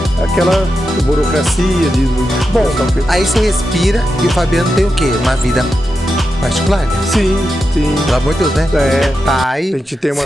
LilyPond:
<<
  \new Staff \with { instrumentName = "Digital synth lead" } { \time 4/4 \key e \minor \tempo 4 = 127 b''8. d'''4 e'''8. e'''16 r8 d'''8. | b''8. d'''4 e'''8. e'''16 r8 d'''8. | b''8. d'''4 e'''8. e'''8. e'''8. | b''8. d'''4 e'''8. e'''16 r8 d'''8. |
b''8. d'''4 e'''8. e'''16 r8 d'''8. | }
  \new Staff \with { instrumentName = "Analog synth pad" } { \time 4/4 \key e \minor << { b''1 | b''1 | a''1 | b''1~ |
b''1 | } \\ { <g' fis''>1 | <fis' d''>1~ | <fis' d''>1 | <g' e''>1~ |
<g' e''>1 | } >> }
  \new Staff \with { instrumentName = "Supersaw synth" } { \time 4/4 \key e \minor <e g b g' b'>8. <e g b g' d''>4 <e g b g' e''>8. <e g b g' e''>16 r8 <e g b g' d''>8. | <d fis b fis' b'>8. <d fis b fis' d''>4 <d fis b fis' e''>8. <d fis b fis' e''>16 r8 <d fis b fis' d''>8. | <d fis b fis' b'>8. <d fis b fis' d''>4 <d fis b fis' e''>8. <d fis b fis' e''>8. <d fis b fis' e''>8. | <e g b g' b'>8. <e g b g' d''>4 <e g b g' e''>8. <e g b g' e''>16 r8 <e g b g' d''>8. |
<e g b g' b'>8. <e g b g' d''>4 <e g b g' e''>8. <e g b g' e''>16 r8 <e g b g' d''>8. | }
  \new Staff \with { instrumentName = "Analog synth bass" } { \clef bass \time 4/4 \key e \minor e,8. e,4 e,8. e,8. e,8. | b,,8. b,,4 b,,8. b,,8. b,,8. | b,,8. b,,4 b,,8. b,,8. b,,8. | e,8. e,4 e,8. e,8. e,8. |
e,8. e,4 e,8. e,8. e,8. | }
  \new DrumStaff \with { instrumentName = "Drums" } \drummode { \time 4/4 <hh bd tamb>16 <hh tamb>16 hho16 <hh tamb>16 <hc hh bd tamb>16 <hh tamb>16 hho16 <hh tamb>16 <hh bd tamb>16 <hh tamb>16 hho16 <hh tamb>16 <hc hh bd tamb>16 <hh tamb>16 hho16 <hh tamb>16 | <hh bd tamb>16 <hh tamb>16 hho16 <hh tamb>16 <hc hh bd tamb>16 <hh tamb>16 hho16 <hh tamb>16 <hh bd tamb>16 <hh tamb>16 hho16 <hh tamb>16 <hc hh bd tamb>16 <hh tamb>16 hho16 <hh tamb>16 | <hh bd tamb>16 <hh tamb>16 hho16 <hh tamb>16 <hc hh bd tamb>16 <hh tamb>16 hho16 <hh tamb>16 <hh bd tamb>16 <hh tamb>16 hho16 <hh tamb>16 <hc hh bd tamb>16 <hh tamb>16 hho16 <hh tamb>16 | <hh bd tamb>16 <hh tamb>16 hho16 <hh tamb>16 <hc hh bd tamb>16 <hh tamb>16 hho16 <hh tamb>16 <hh bd tamb>16 <hh tamb>16 hho16 <hh tamb>16 <hc hh bd tamb>16 <hh tamb>16 hho16 <hh tamb>16 |
<hh bd tamb>16 <hh tamb>16 hho16 <hh tamb>16 <hc hh bd tamb>16 <hh tamb>16 hho16 <hh tamb>16 <hh bd tamb>16 <hh tamb>16 hho16 <hh tamb>16 <hc hh bd tamb>16 <hh tamb>16 hho16 <hh tamb>16 | }
>>